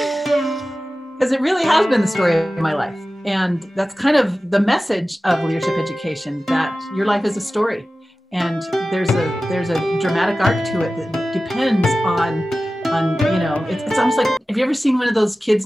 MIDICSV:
0, 0, Header, 1, 3, 480
1, 0, Start_track
1, 0, Tempo, 689655
1, 564, Time_signature, 4, 2, 24, 8
1, 10002, End_track
2, 0, Start_track
2, 0, Title_t, "Resonator guitar played with a steel bar"
2, 0, Program_c, 0, 25
2, 0, Note_on_c, 0, 62, 87
2, 175, Note_off_c, 0, 62, 0
2, 178, Note_on_c, 0, 60, 99
2, 1139, Note_on_c, 0, 57, 84
2, 1180, Note_off_c, 0, 60, 0
2, 1494, Note_on_c, 0, 55, 62
2, 1523, Note_off_c, 0, 57, 0
2, 3074, Note_off_c, 0, 55, 0
2, 3693, Note_on_c, 0, 67, 78
2, 3915, Note_on_c, 0, 72, 80
2, 3935, Note_off_c, 0, 67, 0
2, 4508, Note_on_c, 0, 60, 82
2, 4537, Note_off_c, 0, 72, 0
2, 4891, Note_off_c, 0, 60, 0
2, 4891, Note_on_c, 0, 61, 82
2, 4988, Note_off_c, 0, 61, 0
2, 4988, Note_on_c, 0, 60, 82
2, 5099, Note_off_c, 0, 60, 0
2, 5099, Note_on_c, 0, 61, 82
2, 5204, Note_off_c, 0, 61, 0
2, 5204, Note_on_c, 0, 60, 82
2, 5579, Note_off_c, 0, 60, 0
2, 5847, Note_on_c, 0, 64, 66
2, 6074, Note_on_c, 0, 67, 79
2, 6091, Note_off_c, 0, 64, 0
2, 6324, Note_off_c, 0, 67, 0
2, 6328, Note_on_c, 0, 69, 94
2, 6554, Note_off_c, 0, 69, 0
2, 6556, Note_on_c, 0, 67, 76
2, 6778, Note_off_c, 0, 67, 0
2, 6786, Note_on_c, 0, 67, 87
2, 6983, Note_off_c, 0, 67, 0
2, 6991, Note_on_c, 0, 67, 57
2, 7020, Note_on_c, 0, 64, 78
2, 7040, Note_off_c, 0, 67, 0
2, 7261, Note_off_c, 0, 64, 0
2, 7269, Note_on_c, 0, 64, 83
2, 7727, Note_off_c, 0, 64, 0
2, 7751, Note_on_c, 0, 64, 74
2, 7979, Note_off_c, 0, 64, 0
2, 8005, Note_on_c, 0, 67, 82
2, 8239, Note_off_c, 0, 67, 0
2, 8242, Note_on_c, 0, 69, 101
2, 8473, Note_on_c, 0, 67, 71
2, 8489, Note_off_c, 0, 69, 0
2, 8705, Note_off_c, 0, 67, 0
2, 8713, Note_on_c, 0, 67, 88
2, 8942, Note_on_c, 0, 64, 95
2, 8965, Note_off_c, 0, 67, 0
2, 9173, Note_off_c, 0, 64, 0
2, 9181, Note_on_c, 0, 64, 86
2, 9557, Note_off_c, 0, 64, 0
2, 9557, Note_on_c, 0, 62, 86
2, 9679, Note_on_c, 0, 69, 77
2, 9688, Note_off_c, 0, 62, 0
2, 9917, Note_on_c, 0, 72, 116
2, 9930, Note_off_c, 0, 69, 0
2, 10002, Note_off_c, 0, 72, 0
2, 10002, End_track
3, 0, Start_track
3, 0, Title_t, "Frame drum"
3, 6324, Note_on_c, 9, 64, 94
3, 6394, Note_off_c, 9, 64, 0
3, 6570, Note_on_c, 9, 64, 28
3, 6640, Note_off_c, 9, 64, 0
3, 6805, Note_on_c, 9, 64, 64
3, 6875, Note_off_c, 9, 64, 0
3, 7283, Note_on_c, 9, 64, 77
3, 7353, Note_off_c, 9, 64, 0
3, 7521, Note_on_c, 9, 64, 59
3, 7591, Note_off_c, 9, 64, 0
3, 7755, Note_on_c, 9, 64, 64
3, 7825, Note_off_c, 9, 64, 0
3, 8002, Note_on_c, 9, 64, 25
3, 8072, Note_off_c, 9, 64, 0
3, 8238, Note_on_c, 9, 64, 86
3, 8307, Note_off_c, 9, 64, 0
3, 8476, Note_on_c, 9, 64, 21
3, 8545, Note_off_c, 9, 64, 0
3, 8712, Note_on_c, 9, 64, 57
3, 8781, Note_off_c, 9, 64, 0
3, 8956, Note_on_c, 9, 64, 27
3, 9026, Note_off_c, 9, 64, 0
3, 9196, Note_on_c, 9, 64, 70
3, 9265, Note_off_c, 9, 64, 0
3, 9437, Note_on_c, 9, 64, 54
3, 9507, Note_off_c, 9, 64, 0
3, 9677, Note_on_c, 9, 64, 54
3, 9746, Note_off_c, 9, 64, 0
3, 9922, Note_on_c, 9, 64, 22
3, 9991, Note_off_c, 9, 64, 0
3, 10002, End_track
0, 0, End_of_file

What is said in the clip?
Because it really has been the story of my life. And that's kind of the message of leadership education that your life is a story. And there's a there's a dramatic arc to it that depends on on you know it's, it's almost like have you ever seen one of those kids